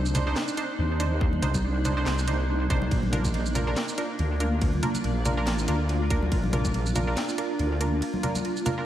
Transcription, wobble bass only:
0.00 0.35 C2 loud
0.79 1.41 D#2 loud
1.42 2.05 C2 loud
2.06 2.69 C2 loud
2.70 2.90 C2 loud
2.91 3.75 A#1 loud
4.19 4.81 D2 medium
5.04 5.48 A#1 loud
5.48 5.66 A1 loud
5.68 6.30 D2 loud
6.32 7.15 A#1 loud
7.59 8.02 D2 loud

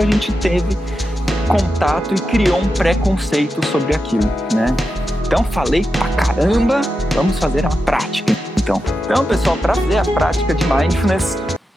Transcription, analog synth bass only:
0.00 0.19 A1 loud
0.29 0.38 A1 medium
0.42 0.94 A1 medium
1.00 1.47 A1 medium
1.46 1.81 E2 medium
1.87 1.99 A1 loud
2.33 2.52 A1 loud
2.62 2.71 A1 medium
2.74 3.27 A1 medium
4.20 4.32 E1 loud
4.66 4.85 E1 medium
4.95 5.04 E1 medium
5.08 5.60 E1 medium
5.66 6.14 E1 medium
6.12 6.48 B1 medium
6.53 6.65 E1 loud
6.99 7.18 E1 loud
7.28 7.37 E1 medium
7.40 7.93 E1 medium
8.87 8.98 A1 loud
9.32 9.51 A1 loud
9.62 9.70 A1 medium
9.74 10.26 A1 medium
10.32 10.80 A1 medium
10.78 11.13 E2 loud
11.20 11.31 A1 loud

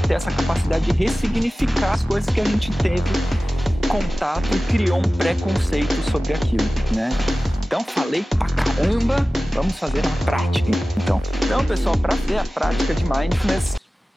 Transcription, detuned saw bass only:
0.04 1.41 F1 loud
1.59 1.92 D#1 loud
1.94 2.44 D#1 loud
2.45 2.78 F1 loud
2.80 4.16 F1 loud
4.35 4.68 D#1 loud
4.69 5.54 F2 loud
5.56 6.55 F1 loud
6.55 6.77 D#1 loud
6.77 6.92 C#1 loud
7.11 7.44 D#1 loud
7.45 7.63 F1 loud
8.32 9.31 F1 loud
9.31 9.53 D#1 loud
9.53 9.68 C#1 loud
9.87 10.20 D#1 loud
10.21 11.06 F2 loud
11.07 12.44 F1 loud
12.63 12.96 D#1 loud
12.97 13.47 D#1 loud
13.49 13.78 F1 loud

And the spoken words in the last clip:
ter essa capacidade de ressignificar as coisas que a gente teve contato e criou um preconceito sobre aquilo, né? Então falei pra caramba, vamos fazer uma prática então. Então, pessoal, para fazer a prática de mindfulness,